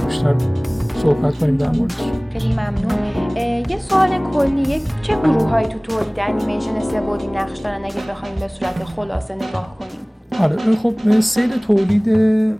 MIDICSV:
0, 0, Header, 1, 4, 480
1, 0, Start_track
1, 0, Tempo, 390879
1, 1160, Time_signature, 3, 2, 24, 8
1, 15123, End_track
2, 0, Start_track
2, 0, Title_t, "Grand piano"
2, 0, Program_c, 0, 0
2, 15, Note_on_c, 0, 57, 55
2, 23, Note_on_c, 0, 59, 50
2, 28, Note_on_c, 0, 61, 50
2, 31, Note_on_c, 0, 63, 47
2, 39, Note_on_c, 0, 66, 60
2, 1051, Note_off_c, 0, 57, 0
2, 1054, Note_off_c, 0, 59, 0
2, 1057, Note_off_c, 0, 61, 0
2, 1058, Note_off_c, 0, 63, 0
2, 1062, Note_off_c, 0, 66, 0
2, 1155, Note_on_c, 0, 56, 50
2, 1157, Note_on_c, 0, 58, 48
2, 1164, Note_on_c, 0, 59, 42
2, 1171, Note_on_c, 0, 63, 48
2, 1179, Note_on_c, 0, 66, 57
2, 1438, Note_off_c, 0, 56, 0
2, 1439, Note_off_c, 0, 58, 0
2, 1442, Note_off_c, 0, 59, 0
2, 1446, Note_off_c, 0, 63, 0
2, 1450, Note_off_c, 0, 66, 0
2, 2426, Note_on_c, 0, 56, 55
2, 2436, Note_on_c, 0, 58, 54
2, 2443, Note_on_c, 0, 61, 53
2, 2450, Note_on_c, 0, 62, 47
2, 2456, Note_on_c, 0, 66, 61
2, 2580, Note_off_c, 0, 56, 0
2, 2585, Note_off_c, 0, 58, 0
2, 2588, Note_off_c, 0, 61, 0
2, 2592, Note_off_c, 0, 62, 0
2, 2595, Note_off_c, 0, 66, 0
2, 3862, Note_on_c, 0, 54, 66
2, 3866, Note_on_c, 0, 58, 55
2, 3872, Note_on_c, 0, 61, 56
2, 3872, Note_on_c, 0, 63, 61
2, 3887, Note_on_c, 0, 65, 65
2, 4017, Note_off_c, 0, 54, 0
2, 4019, Note_off_c, 0, 58, 0
2, 4022, Note_off_c, 0, 61, 0
2, 4023, Note_off_c, 0, 63, 0
2, 4030, Note_off_c, 0, 65, 0
2, 4817, Note_on_c, 0, 54, 58
2, 4817, Note_on_c, 0, 58, 57
2, 4828, Note_on_c, 0, 61, 55
2, 4834, Note_on_c, 0, 63, 53
2, 4839, Note_on_c, 0, 65, 63
2, 5438, Note_off_c, 0, 54, 0
2, 5438, Note_off_c, 0, 58, 0
2, 5443, Note_off_c, 0, 61, 0
2, 5446, Note_off_c, 0, 63, 0
2, 5449, Note_off_c, 0, 65, 0
2, 6255, Note_on_c, 0, 57, 60
2, 6261, Note_on_c, 0, 59, 58
2, 6266, Note_on_c, 0, 61, 52
2, 6274, Note_on_c, 0, 63, 54
2, 6275, Note_on_c, 0, 66, 62
2, 6876, Note_off_c, 0, 57, 0
2, 6879, Note_off_c, 0, 59, 0
2, 6881, Note_off_c, 0, 61, 0
2, 6885, Note_off_c, 0, 63, 0
2, 6886, Note_off_c, 0, 66, 0
2, 7691, Note_on_c, 0, 58, 59
2, 7699, Note_on_c, 0, 60, 58
2, 7708, Note_on_c, 0, 61, 50
2, 7709, Note_on_c, 0, 65, 56
2, 7714, Note_on_c, 0, 68, 62
2, 8313, Note_off_c, 0, 58, 0
2, 8317, Note_off_c, 0, 60, 0
2, 8322, Note_off_c, 0, 61, 0
2, 8322, Note_off_c, 0, 65, 0
2, 8325, Note_off_c, 0, 68, 0
2, 8338, Note_on_c, 0, 57, 51
2, 8345, Note_on_c, 0, 60, 52
2, 8349, Note_on_c, 0, 62, 48
2, 8356, Note_on_c, 0, 64, 49
2, 8359, Note_on_c, 0, 66, 52
2, 9685, Note_off_c, 0, 57, 0
2, 9689, Note_off_c, 0, 60, 0
2, 9691, Note_off_c, 0, 62, 0
2, 9694, Note_off_c, 0, 64, 0
2, 9696, Note_off_c, 0, 66, 0
2, 15123, End_track
3, 0, Start_track
3, 0, Title_t, "Upright bass"
3, 0, Program_c, 1, 32
3, 29, Note_on_c, 1, 51, 86
3, 194, Note_off_c, 1, 51, 0
3, 209, Note_on_c, 1, 47, 77
3, 503, Note_off_c, 1, 47, 0
3, 511, Note_on_c, 1, 42, 72
3, 680, Note_off_c, 1, 42, 0
3, 680, Note_on_c, 1, 41, 75
3, 976, Note_off_c, 1, 41, 0
3, 983, Note_on_c, 1, 45, 97
3, 1087, Note_off_c, 1, 45, 0
3, 2605, Note_on_c, 1, 44, 67
3, 2898, Note_off_c, 1, 44, 0
3, 2905, Note_on_c, 1, 47, 78
3, 3067, Note_off_c, 1, 47, 0
3, 3074, Note_on_c, 1, 50, 76
3, 3379, Note_off_c, 1, 50, 0
3, 3387, Note_on_c, 1, 54, 88
3, 3557, Note_off_c, 1, 54, 0
3, 3557, Note_on_c, 1, 56, 93
3, 3849, Note_off_c, 1, 56, 0
3, 3856, Note_on_c, 1, 54, 83
3, 4465, Note_off_c, 1, 54, 0
3, 5478, Note_on_c, 1, 51, 82
3, 5776, Note_off_c, 1, 51, 0
3, 5783, Note_on_c, 1, 42, 43
3, 5949, Note_off_c, 1, 42, 0
3, 5959, Note_on_c, 1, 45, 79
3, 6251, Note_off_c, 1, 45, 0
3, 6258, Note_on_c, 1, 49, 96
3, 6431, Note_off_c, 1, 49, 0
3, 6431, Note_on_c, 1, 51, 93
3, 6725, Note_off_c, 1, 51, 0
3, 6732, Note_on_c, 1, 45, 87
3, 6838, Note_off_c, 1, 45, 0
3, 15123, End_track
4, 0, Start_track
4, 0, Title_t, "Drums"
4, 202, Note_on_c, 9, 42, 43
4, 325, Note_off_c, 9, 42, 0
4, 509, Note_on_c, 9, 42, 41
4, 632, Note_off_c, 9, 42, 0
4, 680, Note_on_c, 9, 42, 41
4, 802, Note_off_c, 9, 42, 0
4, 1160, Note_on_c, 9, 42, 41
4, 1283, Note_off_c, 9, 42, 0
4, 1651, Note_on_c, 9, 42, 42
4, 1774, Note_off_c, 9, 42, 0
4, 1956, Note_on_c, 9, 42, 42
4, 2079, Note_off_c, 9, 42, 0
4, 2130, Note_on_c, 9, 42, 47
4, 2253, Note_off_c, 9, 42, 0
4, 2446, Note_on_c, 9, 42, 47
4, 2569, Note_off_c, 9, 42, 0
4, 2614, Note_on_c, 9, 42, 39
4, 2737, Note_off_c, 9, 42, 0
4, 3085, Note_on_c, 9, 42, 45
4, 3207, Note_off_c, 9, 42, 0
4, 3396, Note_on_c, 9, 42, 42
4, 3519, Note_off_c, 9, 42, 0
4, 3565, Note_on_c, 9, 42, 50
4, 3687, Note_off_c, 9, 42, 0
4, 4045, Note_on_c, 9, 42, 39
4, 4168, Note_off_c, 9, 42, 0
4, 4526, Note_on_c, 9, 42, 49
4, 4648, Note_off_c, 9, 42, 0
4, 5001, Note_on_c, 9, 42, 54
4, 5123, Note_off_c, 9, 42, 0
4, 5309, Note_on_c, 9, 42, 49
4, 5432, Note_off_c, 9, 42, 0
4, 5482, Note_on_c, 9, 42, 44
4, 5605, Note_off_c, 9, 42, 0
4, 5963, Note_on_c, 9, 42, 41
4, 6086, Note_off_c, 9, 42, 0
4, 6269, Note_on_c, 9, 42, 48
4, 6391, Note_off_c, 9, 42, 0
4, 6437, Note_on_c, 9, 42, 42
4, 6560, Note_off_c, 9, 42, 0
4, 6916, Note_on_c, 9, 42, 40
4, 7039, Note_off_c, 9, 42, 0
4, 7392, Note_on_c, 9, 42, 44
4, 7515, Note_off_c, 9, 42, 0
4, 7864, Note_on_c, 9, 42, 54
4, 7986, Note_off_c, 9, 42, 0
4, 8178, Note_on_c, 9, 42, 45
4, 8301, Note_off_c, 9, 42, 0
4, 8349, Note_on_c, 9, 42, 45
4, 8472, Note_off_c, 9, 42, 0
4, 8833, Note_on_c, 9, 42, 51
4, 8956, Note_off_c, 9, 42, 0
4, 9316, Note_on_c, 9, 42, 46
4, 9438, Note_off_c, 9, 42, 0
4, 9789, Note_on_c, 9, 38, 93
4, 9912, Note_off_c, 9, 38, 0
4, 10106, Note_on_c, 9, 38, 51
4, 10229, Note_off_c, 9, 38, 0
4, 10273, Note_on_c, 9, 44, 50
4, 10274, Note_on_c, 9, 36, 66
4, 10396, Note_off_c, 9, 44, 0
4, 10397, Note_off_c, 9, 36, 0
4, 10579, Note_on_c, 9, 38, 91
4, 10702, Note_off_c, 9, 38, 0
4, 10757, Note_on_c, 9, 48, 97
4, 10880, Note_off_c, 9, 48, 0
4, 11062, Note_on_c, 9, 48, 34
4, 11185, Note_off_c, 9, 48, 0
4, 11234, Note_on_c, 9, 36, 82
4, 11357, Note_off_c, 9, 36, 0
4, 11551, Note_on_c, 9, 38, 91
4, 11673, Note_off_c, 9, 38, 0
4, 11716, Note_on_c, 9, 44, 53
4, 11717, Note_on_c, 9, 43, 91
4, 11839, Note_off_c, 9, 44, 0
4, 11840, Note_off_c, 9, 43, 0
4, 12030, Note_on_c, 9, 38, 38
4, 12152, Note_off_c, 9, 38, 0
4, 12673, Note_on_c, 9, 38, 98
4, 12796, Note_off_c, 9, 38, 0
4, 12987, Note_on_c, 9, 38, 96
4, 13110, Note_off_c, 9, 38, 0
4, 13152, Note_on_c, 9, 44, 55
4, 13153, Note_on_c, 9, 38, 37
4, 13275, Note_off_c, 9, 44, 0
4, 13276, Note_off_c, 9, 38, 0
4, 13471, Note_on_c, 9, 38, 45
4, 13593, Note_off_c, 9, 38, 0
4, 13634, Note_on_c, 9, 38, 102
4, 13757, Note_off_c, 9, 38, 0
4, 13949, Note_on_c, 9, 38, 100
4, 14071, Note_off_c, 9, 38, 0
4, 14121, Note_on_c, 9, 38, 57
4, 14244, Note_off_c, 9, 38, 0
4, 14438, Note_on_c, 9, 38, 55
4, 14561, Note_off_c, 9, 38, 0
4, 14599, Note_on_c, 9, 44, 51
4, 14601, Note_on_c, 9, 43, 91
4, 14722, Note_off_c, 9, 44, 0
4, 14723, Note_off_c, 9, 43, 0
4, 14914, Note_on_c, 9, 43, 88
4, 15037, Note_off_c, 9, 43, 0
4, 15123, End_track
0, 0, End_of_file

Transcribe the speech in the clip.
بیشتر صحبت کنیم در موردش. خیلی ممنون. یه سوال کلی چه گروه هایی تو تولید انیمیشن سبودی نقش دارن اگه بخوایم به صورت خلاصه نگاه کنیم؟ آره خب سیر تولید